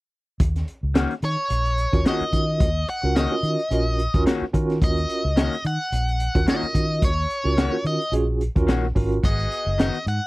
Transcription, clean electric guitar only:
0.94 D#3 A#3 C#4 F#4
2.05 D#3 A#3 C#4 F#4
3.15 D#3 A#3 C#4 F#4
4.26 D#3 A#3 C#4 F#4
5.36 D#3 A#3 C#4 F#4
6.47 D#3 A#3 C#4 F#4
7.57 D#3 A#3 C#4 F#4
8.67 D#3 A#3 C#4 F#4
9.78 D#3 B3 D#4 F#4

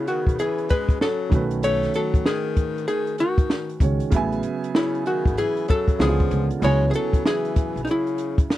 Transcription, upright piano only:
Already playing: C#3 B3 C#4 F#4 B4
1.29 D#3 A3 C#4 F#4
1.35 B4
3.81 D#3 G#3 C#4 F#4 C#5
4.10 C#3 F#3 B3
4.15 E5 G#5
5.99 D3 G#3 B3 C#4 E4
6.08 F4
6.59 C#3 F#3 B3
6.64 E4 G#5

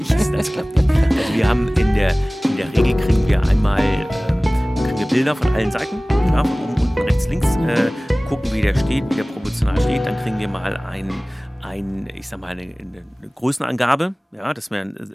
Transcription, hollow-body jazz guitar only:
0.11 F#4
0.89 D#4
0.96 E4
1.44 F#4
1.77 G4
3.79 A#4
4.46 A4
5.45 F#4
5.65 G4
6.11 A4
6.75 G4
6.97 B4
7.44 A4
7.77 B4
8.10 C#5
9.77 B4

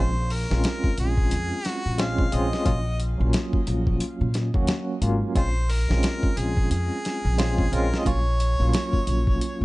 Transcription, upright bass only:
Already playing: A#1
0.51 A#1
0.98 A#1
1.32 F2
1.86 A#1
2.33 A#1
2.66 A#1
3.20 A#1
3.67 A#1
4.21 A#2
4.54 D#2
5.02 G#1
5.36 A#1
5.90 A#1
6.37 A#1
6.71 F2
7.25 A#1
7.72 A#1
8.06 A#1
8.60 A#1
9.07 A#1
9.61 A#2

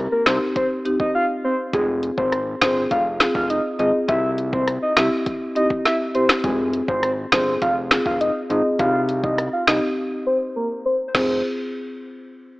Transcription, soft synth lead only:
0.12 A#4
0.27 C5
0.56 C5
1.00 D#5
1.15 F5
1.44 C5
1.74 G#4
2.18 C5
2.62 C5
2.91 F5
3.35 F5
3.50 D#5
3.79 D#5
4.09 E5
4.53 C5
4.82 D#5
4.97 E5
5.56 D#5
5.85 E5
6.15 C5
6.44 G#4
6.88 C5
7.33 C5
7.62 F5
8.06 F5
8.21 D#5
8.50 D#5
8.80 F5
9.24 D#5
9.53 F5
9.68 D#5
10.26 C5
10.56 A#4
10.85 C5
11.15 C5

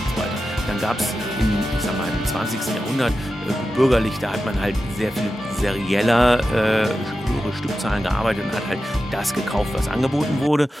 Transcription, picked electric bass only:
Already playing: F1
0.16 F1
0.36 F1
0.58 A1
0.77 F2
0.98 F1
1.19 C2
1.41 D2
1.60 D2
1.81 C2
2.01 D2
2.25 D2
2.44 A2
2.66 A2
2.87 D3
3.09 G1
3.30 G1
3.51 G1
3.71 G1
3.92 G1
4.33 G1
4.54 C2
4.75 C2
4.95 C2
5.16 C2
5.36 C2
5.58 C2
5.99 C2
6.21 F#1
6.42 G1
6.63 G1
6.84 G1
7.05 G1
7.27 G1
7.69 B1
7.90 C2
8.11 C2
8.30 C2
8.52 C2
8.72 C2
8.94 C2
9.36 C2
9.57 C2
9.79 G1
9.98 G1
10.19 G1
10.41 G1

